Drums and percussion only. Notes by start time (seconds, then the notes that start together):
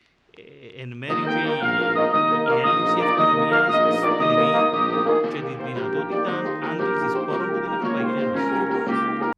1.10 concert bass drum, snare, crash
1.45 snare
1.62 concert bass drum, snare
2.14 concert bass drum, snare
2.31 snare
2.48 snare
2.65 concert bass drum, snare
3.17 concert bass drum, snare
3.52 snare
3.68 concert bass drum, snare
4.20 concert bass drum, snare
4.37 snare
4.55 snare
4.72 concert bass drum, snare
5.24 concert bass drum, snare, crash
5.76 concert bass drum, snare
6.10 snare
6.27 concert bass drum, snare
6.44 snare
6.62 snare
6.80 concert bass drum, snare
7.14 snare
7.31 concert bass drum, snare
7.83 concert bass drum, snare
8.18 snare
8.35 concert bass drum, snare
8.53 snare
8.70 snare
8.87 concert bass drum, snare
9.21 snare